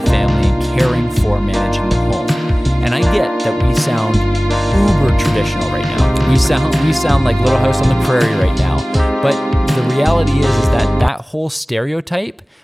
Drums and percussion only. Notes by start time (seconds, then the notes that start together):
0.06 kick, closed hi-hat
0.28 snare
0.43 kick, closed hi-hat
0.64 closed hi-hat
0.79 snare, closed hi-hat, shaker
1.16 kick, closed hi-hat
1.54 closed hi-hat
1.91 closed hi-hat
2.13 closed hi-hat
2.28 snare, closed hi-hat, shaker
2.49 kick
2.65 closed hi-hat
2.87 closed hi-hat
3.02 kick, closed hi-hat
3.40 closed hi-hat
3.60 kick
3.75 snare, closed hi-hat, shaker
3.98 closed hi-hat
4.14 closed hi-hat
4.35 closed hi-hat
4.51 open hi-hat
4.72 kick
4.88 closed hi-hat
5.09 kick
5.24 snare, closed hi-hat, shaker
5.46 closed hi-hat
5.61 closed hi-hat
5.84 snare
5.98 kick, closed hi-hat
6.20 snare
6.35 kick, closed hi-hat
6.57 closed hi-hat
6.72 snare, closed hi-hat, shaker
7.09 kick, closed hi-hat
7.46 closed hi-hat
7.83 closed hi-hat
8.05 closed hi-hat
8.21 snare, closed hi-hat, shaker
8.42 kick
8.57 closed hi-hat
8.78 closed hi-hat
8.94 kick, closed hi-hat
9.31 closed hi-hat
9.53 kick
9.68 snare, closed hi-hat, shaker
9.90 closed hi-hat
10.06 closed hi-hat
10.27 closed hi-hat
10.42 open hi-hat
10.64 kick
10.79 closed hi-hat
11.01 kick